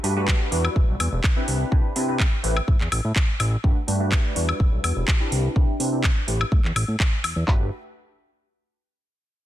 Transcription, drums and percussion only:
0.04 open hi-hat loud
0.28 kick loud
0.28 clap loud
0.52 open hi-hat medium
0.65 high woodblock medium
0.76 kick loud
1.00 open hi-hat loud
1.00 high woodblock medium
1.24 kick loud
1.24 clap loud
1.48 open hi-hat medium
1.72 kick loud
1.96 open hi-hat loud
2.20 kick loud
2.20 clap loud
2.44 open hi-hat medium
2.57 high woodblock medium
2.68 kick loud
2.81 clap soft
2.92 open hi-hat loud
2.92 high woodblock medium
3.16 kick loud
3.16 clap loud
3.40 open hi-hat medium
3.40 high woodblock medium
3.64 kick loud
3.88 open hi-hat loud
4.12 kick loud
4.12 clap loud
4.36 open hi-hat medium
4.49 high woodblock medium
4.60 kick loud
4.84 open hi-hat loud
4.84 high woodblock medium
5.08 kick loud
5.08 clap loud
5.32 open hi-hat medium
5.56 kick loud
5.80 open hi-hat loud
6.04 kick loud
6.04 clap loud
6.28 open hi-hat medium
6.41 high woodblock medium
6.52 kick loud
6.65 clap soft
6.76 open hi-hat loud
6.76 high woodblock medium
7.00 kick loud
7.00 clap loud
7.24 open hi-hat medium
7.24 high woodblock medium
7.48 kick loud
7.48 clap medium

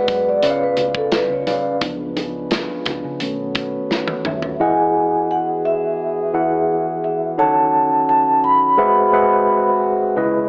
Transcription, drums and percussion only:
0.08 kick medium
0.08 closed hi-hat medium
0.43 closed hi-hat medium
0.77 closed hi-hat medium
0.77 low conga medium
0.95 kick loud
1.12 snare loud
1.12 closed hi-hat medium
1.12 high conga medium
1.47 closed hi-hat medium
1.47 high conga medium
1.81 kick loud
1.81 closed hi-hat medium
1.81 muted conga medium
2.17 closed hi-hat medium
2.17 muted conga medium
2.51 snare loud
2.51 closed hi-hat loud
2.51 high conga medium
2.86 kick medium
2.86 snare soft
2.86 closed hi-hat medium
2.86 low conga medium
3.20 closed hi-hat medium
3.55 kick medium
3.55 closed hi-hat medium
3.91 snare medium
3.91 high conga medium
4.08 high tom medium
4.25 mid tom medium
4.25 high conga medium
4.42 floor tom medium

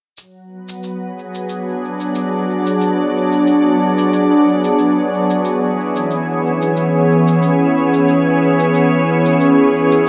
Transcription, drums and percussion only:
0.17 cabasa soft
0.69 cabasa soft
0.83 cabasa soft
1.35 cabasa soft
1.49 cabasa soft
2.01 cabasa soft
2.15 cabasa soft
2.67 cabasa soft
2.81 cabasa soft
3.32 cabasa soft
3.47 cabasa soft
3.98 cabasa soft
4.13 cabasa soft
4.64 cabasa soft
4.79 cabasa soft
5.30 cabasa soft
5.45 cabasa soft
5.96 cabasa soft
6.11 cabasa soft
6.62 cabasa soft
6.77 cabasa soft
7.28 cabasa soft
7.42 cabasa soft
7.94 cabasa soft
8.08 cabasa soft
8.60 cabasa soft
8.74 cabasa soft
9.26 cabasa soft
9.40 cabasa soft
9.92 cabasa soft

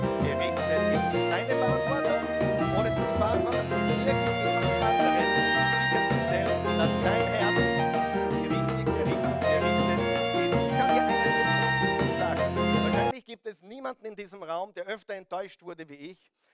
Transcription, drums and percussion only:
0.02 high conga soft
0.02 maracas soft
0.20 high bongo soft
0.20 low bongo medium
0.20 high conga medium
0.20 maracas medium
0.40 maracas soft
0.57 high bongo medium
0.57 high conga soft
0.57 maracas medium
0.75 high bongo soft
0.75 high conga soft
0.75 maracas soft
0.94 high bongo medium
0.94 high conga medium
0.94 maracas medium
1.12 high bongo soft
1.12 high conga soft
1.12 maracas soft
1.31 high bongo medium
1.31 high conga soft
1.31 maracas medium
1.49 high conga soft
1.49 maracas soft
1.67 high bongo soft
1.67 low bongo medium
1.67 high conga medium
1.67 maracas medium
1.86 high conga medium
1.86 maracas soft
2.05 high bongo medium
2.05 high conga soft
2.05 maracas medium
2.23 high bongo medium
2.23 high conga soft
2.23 maracas soft
2.41 low bongo medium
2.41 high conga medium
2.41 maracas medium
2.54 high conga medium
2.60 maracas soft
2.65 low conga medium
2.77 low bongo medium
2.77 low conga medium
2.77 maracas medium
2.90 low conga medium
2.97 low bongo medium
2.97 maracas soft
3.02 low conga medium
3.14 low bongo medium
3.14 maracas medium
3.27 low conga medium
3.33 low bongo medium
3.33 maracas soft
3.39 low conga medium
3.51 high bongo medium
3.51 high conga soft
3.51 maracas medium
3.70 high bongo soft
3.70 high conga soft
3.70 maracas soft
3.89 high bongo medium
3.89 high conga medium
3.89 maracas soft
4.07 high conga soft
4.07 low conga medium
4.07 maracas medium
4.26 high bongo medium
4.26 high conga soft
4.26 low conga medium
4.26 maracas medium
4.43 high bongo soft
4.43 high conga soft
4.43 maracas soft
4.62 high bongo medium
4.62 low bongo medium
4.62 high conga medium
4.62 maracas soft
4.80 high conga medium
4.80 maracas medium
4.99 high bongo medium
4.99 high conga soft
4.99 maracas medium
5.17 high conga soft
5.17 maracas soft
5.36 high bongo medium
5.36 high conga loud
5.36 maracas soft
5.55 high conga soft
5.55 maracas medium
5.73 high bongo medium
5.73 high conga soft
5.73 maracas medium
5.91 high bongo soft
5.91 high conga soft
5.91 maracas soft
6.10 high bongo medium
6.10 low bongo medium
6.10 high conga medium
6.10 maracas soft
6.28 high conga medium
6.28 maracas medium
6.46 high bongo medium
6.46 maracas medium
6.65 high bongo soft
6.65 high conga soft
6.65 maracas soft
6.83 high bongo medium
6.83 high conga medium
6.83 maracas soft
7.01 high bongo soft
7.01 high conga soft
7.01 low conga medium
7.01 maracas medium
7.19 high bongo medium
7.19 high conga soft
7.19 low conga medium
7.19 maracas medium
7.38 high bongo soft
7.38 high conga soft
7.38 maracas soft
7.56 high bongo medium
7.56 low bongo medium
7.56 high conga medium
7.56 maracas soft
7.75 high conga medium
7.75 maracas medium
7.94 high bongo medium
7.94 high conga soft
7.94 maracas medium
8.12 high bongo soft
8.12 high conga soft
8.12 maracas soft
8.30 high bongo medium
8.30 high conga medium
8.30 maracas soft
8.49 high bongo soft
8.49 high conga soft
8.49 maracas medium
8.68 high bongo medium
8.68 maracas medium
8.86 high bongo medium
8.86 high conga soft
8.86 maracas soft
8.99 high bongo medium
9.05 high conga medium
9.05 maracas soft
9.11 low bongo medium
9.23 low bongo loud
9.23 high conga medium
9.23 maracas medium
9.42 high bongo medium
9.42 high conga soft
9.42 maracas medium
9.60 high bongo soft
9.60 high conga soft
9.60 maracas soft
9.78 high bongo medium
9.78 high conga loud
9.78 maracas soft
9.96 high conga soft
9.96 low conga medium
9.96 maracas medium
10.15 high bongo medium
10.15 high conga soft
10.15 maracas medium
10.34 high bongo soft
10.34 high conga soft
10.34 maracas soft
10.52 high bongo medium
10.52 low bongo medium
10.52 high conga medium
10.52 maracas soft
10.71 high conga medium
10.71 maracas medium
10.89 high bongo medium
10.89 high conga soft
10.89 maracas medium
11.07 high bongo soft
11.07 high conga soft
11.07 maracas soft
11.26 high bongo medium
11.26 high conga loud
11.26 maracas soft
11.44 high bongo soft
11.44 maracas medium
11.62 high bongo medium
11.62 high conga soft
11.62 maracas medium
11.81 high bongo soft
11.81 high conga soft
11.81 maracas soft
11.99 high bongo medium
11.99 low bongo medium
11.99 high conga medium
11.99 maracas soft
12.18 maracas medium
12.37 high bongo medium
12.37 high conga soft
12.37 maracas loud
12.55 high bongo soft
12.55 high conga soft
12.55 maracas soft
12.73 high bongo medium
12.73 high conga medium
12.73 maracas soft
12.92 high conga soft
12.92 low conga medium
12.92 maracas medium

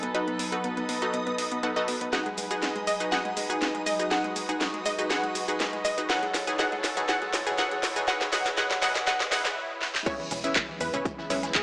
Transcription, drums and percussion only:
0.03 closed hi-hat soft
0.15 closed hi-hat soft
0.28 closed hi-hat soft
0.39 open hi-hat loud
0.52 closed hi-hat soft
0.64 closed hi-hat soft
0.77 closed hi-hat soft
0.89 open hi-hat medium
1.02 closed hi-hat soft
1.14 closed hi-hat soft
1.27 closed hi-hat soft
1.38 open hi-hat loud
1.52 closed hi-hat soft
1.63 closed hi-hat soft
1.76 closed hi-hat soft
1.88 open hi-hat medium
2.01 closed hi-hat soft
2.13 snare soft
2.13 closed hi-hat soft
2.13 shaker soft
2.26 closed hi-hat soft
2.38 open hi-hat loud
2.38 shaker medium
2.51 closed hi-hat soft
2.51 shaker soft
2.63 snare soft
2.63 closed hi-hat soft
2.63 shaker soft
2.76 closed hi-hat soft
2.87 open hi-hat medium
2.87 shaker medium
3.00 closed hi-hat soft
3.00 shaker soft
3.12 snare soft
3.12 closed hi-hat soft
3.12 shaker soft
3.25 closed hi-hat soft
3.37 open hi-hat loud
3.37 shaker medium
3.50 closed hi-hat soft
3.50 shaker soft
3.62 snare medium
3.62 closed hi-hat soft
3.62 shaker soft
3.75 closed hi-hat soft
3.86 open hi-hat medium
3.86 shaker medium
4.00 closed hi-hat soft
4.00 shaker soft
4.11 snare medium
4.11 closed hi-hat medium
4.11 shaker soft
4.24 closed hi-hat soft
4.36 open hi-hat loud
4.36 shaker medium
4.49 closed hi-hat medium
4.49 shaker soft
4.61 snare medium
4.61 closed hi-hat medium
4.61 shaker soft
4.74 closed hi-hat soft
4.86 open hi-hat medium
4.86 shaker medium
4.99 closed hi-hat medium
4.99 shaker soft
5.10 snare medium
5.10 closed hi-hat medium
5.10 shaker soft
5.24 closed hi-hat soft
5.35 open hi-hat loud
5.35 shaker medium
5.48 closed hi-hat medium
5.48 shaker soft
5.60 snare medium
5.60 closed hi-hat medium
5.60 shaker soft
5.73 closed hi-hat soft
5.85 open hi-hat medium
5.85 shaker medium
5.98 closed hi-hat medium
5.98 shaker soft
6.10 snare medium
6.10 closed hi-hat medium
6.10 shaker soft
6.23 closed hi-hat soft
6.34 snare medium
6.34 open hi-hat loud
6.34 shaker medium
6.47 closed hi-hat medium
6.47 shaker soft
6.59 snare medium
6.59 closed hi-hat medium
6.59 shaker soft
6.72 closed hi-hat soft
6.84 snare medium
6.84 open hi-hat medium
6.84 shaker medium
6.97 closed hi-hat medium
6.97 shaker soft
7.09 snare medium
7.09 closed hi-hat medium
7.09 shaker soft
7.22 closed hi-hat soft
7.33 snare medium
7.33 open hi-hat loud
7.33 shaker medium
7.47 closed hi-hat medium
7.47 shaker soft
7.58 snare medium
7.58 closed hi-hat medium
7.58 shaker soft
7.71 closed hi-hat soft
7.83 snare medium
7.83 open hi-hat medium
7.83 shaker medium
7.96 closed hi-hat medium
7.96 shaker soft
8.08 snare medium
8.08 closed hi-hat medium
8.08 shaker soft
8.21 snare medium
8.21 closed hi-hat soft
8.33 snare medium
8.33 open hi-hat loud
8.33 shaker medium
8.46 snare medium
8.46 closed hi-hat medium
8.46 shaker soft
8.58 snare loud
8.58 closed hi-hat medium
8.58 shaker soft
8.71 snare medium
8.71 closed hi-hat soft
8.82 snare loud
8.82 open hi-hat medium
8.82 shaker medium
8.95 snare medium
8.95 closed hi-hat medium
8.95 shaker soft
9.07 snare loud
9.07 closed hi-hat medium
9.07 shaker soft
9.20 snare medium
9.20 closed hi-hat soft
9.32 snare loud
9.32 open hi-hat loud
9.32 shaker medium
9.45 snare medium
9.45 closed hi-hat medium
9.45 shaker soft
9.82 snare medium
9.95 snare medium
10.06 kick loud
10.06 closed hi-hat medium
10.06 crash loud
10.06 high woodblock soft
10.06 shaker soft
10.19 closed hi-hat soft
10.31 closed hi-hat medium
10.31 open hi-hat loud
10.31 high woodblock medium
10.31 shaker medium
10.44 closed hi-hat medium
10.44 shaker soft
10.56 kick loud
10.56 cross-stick medium
10.56 snare loud
10.56 clap loud
10.56 closed hi-hat medium
10.56 high woodblock soft
10.56 shaker soft
10.69 high conga loud
10.81 closed hi-hat medium
10.81 open hi-hat medium
10.81 high woodblock medium
10.81 shaker medium
10.94 closed hi-hat medium
10.94 low conga medium
10.94 shaker soft
11.05 kick loud
11.05 closed hi-hat medium
11.05 shaker soft
11.18 snare soft
11.18 high woodblock soft
11.30 closed hi-hat medium
11.30 open hi-hat loud
11.30 high conga medium
11.30 shaker medium
11.43 snare medium
11.43 closed hi-hat medium
11.43 high woodblock medium
11.43 shaker soft
11.55 kick loud
11.55 snare loud
11.55 clap loud
11.55 closed hi-hat loud
11.55 closed hi-hat medium
11.55 shaker soft

